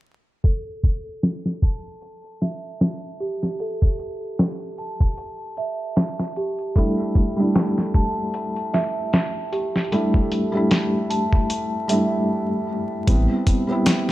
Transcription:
0.44 1.59 A4 medium
0.44 kick medium
0.44 closed hi-hat medium
0.83 kick medium
0.83 closed hi-hat medium
1.23 snare loud
1.23 closed hi-hat medium
1.46 snare soft
1.62 2.00 A5 medium
1.62 kick medium
1.62 closed hi-hat medium
2.02 closed hi-hat medium
2.24 closed hi-hat soft
2.41 3.17 E5 medium
2.41 snare soft
2.41 closed hi-hat medium
2.81 snare loud
2.81 closed hi-hat medium
3.20 3.57 G4 medium
3.20 closed hi-hat medium
3.43 snare soft
3.60 4.75 A4 medium
3.60 closed hi-hat medium
3.82 kick medium
3.99 closed hi-hat medium
4.39 snare loud
4.39 closed hi-hat medium
4.78 5.16 A5 medium
4.78 closed hi-hat medium
5.00 kick medium
5.18 closed hi-hat medium
5.57 6.33 E5 medium
5.57 closed hi-hat medium
5.96 snare loud
5.96 closed hi-hat medium
6.19 snare soft
6.36 6.73 G4 medium
6.36 closed hi-hat medium
6.59 closed hi-hat soft
6.76 7.32 G3 medium
6.76 7.33 A3 medium
6.76 7.33 D4 medium
6.76 7.33 E4 medium
6.76 7.91 A4 medium
6.76 kick medium
6.76 closed hi-hat medium
7.15 kick medium
7.15 closed hi-hat medium
7.37 9.87 G3 medium
7.37 9.88 A3 medium
7.37 9.89 D4 medium
7.41 9.89 E4 medium
7.55 snare loud
7.55 closed hi-hat medium
7.78 snare soft
7.94 8.32 A5 medium
7.94 kick medium
7.94 closed hi-hat medium
8.34 closed hi-hat medium
8.56 closed hi-hat soft
8.73 9.49 E5 medium
8.73 snare medium
8.73 closed hi-hat medium
9.13 snare loud
9.13 closed hi-hat medium
9.52 9.88 G4 medium
9.52 closed hi-hat medium
9.76 snare soft
9.92 10.48 G3 medium
9.92 10.49 A3 medium
9.92 10.49 D4 medium
9.92 10.50 E4 medium
9.92 11.07 A4 medium
9.92 closed hi-hat medium
10.14 kick medium
10.32 closed hi-hat medium
10.52 11.85 G3 medium
10.52 11.86 A3 medium
10.52 11.87 D4 medium
10.57 11.87 E4 medium
10.71 snare loud
10.71 closed hi-hat medium
11.10 11.48 A5 medium
11.10 closed hi-hat medium
11.32 kick medium
11.50 closed hi-hat medium
11.88 13.03 G3 medium
11.88 13.04 A3 medium
11.88 13.04 D4 medium
11.88 12.29 E5 medium
11.88 closed hi-hat medium
11.93 13.05 E4 medium
13.07 13.27 A1 medium
13.07 13.64 G3 medium
13.07 13.64 B3 medium
13.07 13.65 C4 medium
13.07 13.65 E4 medium
13.07 kick loud
13.07 closed hi-hat medium
13.47 kick medium
13.47 closed hi-hat medium
13.67 14.11 G3 medium
13.67 14.11 B3 medium
13.67 14.11 C4 medium
13.72 14.11 E4 medium
13.86 snare loud
13.86 closed hi-hat medium

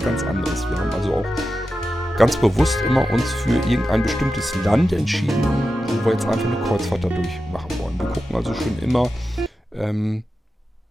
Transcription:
0.00 0.45 C#2 medium
0.00 0.28 E3 medium
0.00 0.29 A#3 medium
0.00 0.29 C#4 medium
0.00 0.31 F#4 medium
0.00 0.31 A#4 loud
0.00 ride medium
0.35 0.76 D#4 medium
0.35 0.80 F#4 medium
0.46 0.91 A#1 medium
0.46 snare medium
0.46 hi-hat pedal medium
0.46 ride medium
0.76 1.20 E4 medium
0.76 1.20 G#4 medium
0.76 ride soft
0.91 1.36 G#1 medium
0.91 ride medium
1.24 1.66 F#4 medium
1.24 1.65 A#4 loud
1.37 1.81 F#1 medium
1.37 snare medium
1.37 hi-hat pedal medium
1.37 ride medium
1.68 2.12 F4 medium
1.68 2.16 A4 loud
1.68 ride soft
1.82 2.26 F1 medium
1.82 ride medium
2.15 2.28 F4 medium
2.15 2.29 G#4 medium
2.28 2.72 G1 medium
2.28 2.42 F4 medium
2.28 2.42 A4 loud
2.28 snare medium
2.28 hi-hat pedal medium
2.28 ride medium
2.59 3.01 G#4 medium
2.59 3.05 C5 loud
2.59 kick medium
2.59 crash medium
2.73 3.17 G#1 medium
3.06 4.82 G#4 medium
3.06 4.81 C5 medium
3.18 3.62 C2 medium
3.18 snare medium
3.18 hi-hat pedal soft
3.18 ride medium
3.48 3.62 G#3 medium
3.48 3.63 C#4 medium
3.48 3.63 F4 medium
3.48 snare soft
3.48 ride soft
3.62 4.07 A#1 medium
3.62 ride medium
4.08 4.36 C#2 medium
4.08 snare medium
4.08 hi-hat pedal medium
4.08 ride medium
4.38 4.46 C#2 soft
4.38 ride soft
4.53 4.97 F2 medium
4.53 ride medium
4.98 5.43 G#2 medium
4.98 hi-hat pedal soft
5.14 snare medium
5.28 5.42 G#3 medium
5.28 5.43 C#4 medium
5.28 5.43 F4 medium
5.28 snare medium
5.42 5.87 A#2 medium
5.42 6.70 A#3 medium
5.42 6.70 C4 medium
5.42 6.70 C#4 medium
5.42 6.70 F4 medium
5.42 6.70 G#4 medium
5.42 kick medium
5.42 crash medium
5.88 6.33 G#2 medium
5.88 snare medium
5.88 hi-hat pedal medium
5.88 ride medium
6.18 ride soft
6.33 6.78 G2 medium
6.33 ride medium
6.38 6.66 F4 medium
6.64 6.80 G#4 medium
6.64 snare soft
6.78 7.23 F2 medium
6.78 snare medium
6.78 hi-hat pedal soft
6.78 ride medium
6.84 7.11 A#4 medium
7.10 8.12 F#4 medium
7.23 7.68 D#2 medium
7.23 ride medium
7.68 8.13 A#1 medium
7.68 snare medium
7.68 hi-hat pedal medium
7.68 ride medium
7.99 8.13 F#3 medium
7.99 8.14 A#3 medium
7.99 8.14 C#4 medium
7.99 8.14 D#4 medium
7.99 8.14 F4 medium
8.14 8.29 C#2 medium
8.14 ride medium
8.29 8.45 A#1 medium
8.45 8.59 F#1 medium
8.45 8.59 F#3 medium
8.45 8.59 A#3 medium
8.45 8.59 C#4 medium
8.45 8.59 D#4 medium
8.45 8.59 F4 medium
8.59 9.04 D#2 medium
8.59 snare medium
8.59 hi-hat pedal medium
8.59 ride medium
8.90 ride soft
9.04 9.46 A#1 medium
9.04 ride medium
9.38 9.46 F4 medium

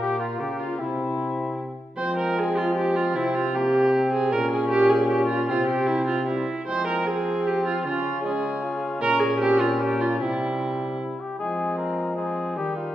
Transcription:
0.00 0.39 A#2 medium
0.00 0.39 A#3 medium
0.00 0.22 G4 loud
0.00 0.20 G4 medium
0.20 0.42 F4 medium
0.20 0.41 F4 medium
0.39 0.81 C#3 medium
0.39 0.80 A#3 medium
0.39 0.61 G4 medium
0.39 0.59 G4 medium
0.59 0.78 F4 medium
0.59 0.82 F4 medium
0.79 1.78 C3 medium
0.79 1.78 C4 medium
0.79 1.57 E4 medium
0.79 1.59 E4 medium
1.97 3.17 F3 medium
1.97 3.11 G#3 medium
1.97 2.34 C4 medium
1.97 2.16 C5 loud
2.17 2.40 A#4 medium
2.38 3.14 C4 medium
2.38 2.59 G#4 loud
2.57 2.75 F4 medium
2.75 2.97 G4 medium
2.96 3.17 F4 medium
3.14 4.33 C3 medium
3.14 3.53 C4 medium
3.14 3.54 C4 medium
3.14 3.36 E4 medium
3.35 3.56 F4 loud
3.54 3.92 A#3 medium
3.54 4.35 C4 medium
3.54 4.12 G4 loud
3.93 4.33 C4 medium
4.13 4.34 G#4 loud
4.32 5.51 A#2 medium
4.32 5.10 C#4 loud
4.32 5.49 C#4 medium
4.32 4.51 A#4 loud
4.51 4.69 G#4 loud
4.70 4.91 G4 loud
4.90 5.09 G#4 loud
5.09 5.51 C#4 medium
5.09 5.27 G4 medium
5.27 5.47 F4 medium
5.49 6.48 C3 medium
5.49 6.26 C4 medium
5.49 6.28 C4 medium
5.49 5.67 F4 loud
5.68 5.88 G4 medium
5.87 6.06 E4 loud
6.07 6.26 F4 medium
6.27 6.47 G3 medium
6.27 6.48 C4 medium
6.27 6.66 E4 medium
6.67 7.86 F3 medium
6.67 7.07 G#3 medium
6.67 7.04 C4 medium
6.67 6.87 C5 loud
6.87 7.08 A#4 medium
7.06 7.84 C4 medium
7.06 7.87 C4 medium
7.06 7.48 G#4 loud
7.47 7.65 G4 medium
7.66 7.84 F4 medium
7.85 9.01 C#3 medium
7.85 8.23 C#4 medium
7.85 8.24 C#4 medium
7.85 8.22 F4 medium
8.23 8.64 G#3 medium
8.23 9.01 C#4 medium
8.23 8.81 G#4 loud
8.63 9.02 F4 medium
9.01 10.22 A#2 medium
9.01 9.40 C#4 medium
9.01 10.23 C#4 medium
9.01 9.21 A#4 loud
9.20 9.40 G#4 loud
9.40 9.81 C4 medium
9.40 9.61 G4 loud
9.60 9.83 F4 loud
9.80 10.20 A#3 medium
9.80 10.02 G4 loud
10.00 10.20 F4 medium
10.20 11.19 C3 medium
10.20 10.98 G3 medium
10.20 11.20 C4 medium
10.20 10.98 E4 medium
11.00 11.22 E4 medium
11.20 11.38 G4 medium
11.39 12.59 F3 medium
11.39 12.14 G#3 medium
11.39 12.14 C4 medium
11.39 11.77 G#4 medium
11.78 12.15 A#4 medium
12.16 12.58 G#3 medium
12.16 12.58 C4 medium
12.16 12.55 G#4 medium
12.56 12.94 D#3 medium
12.56 12.94 G3 medium
12.56 12.94 D#4 medium
12.56 12.75 G4 medium
12.76 12.94 F4 medium

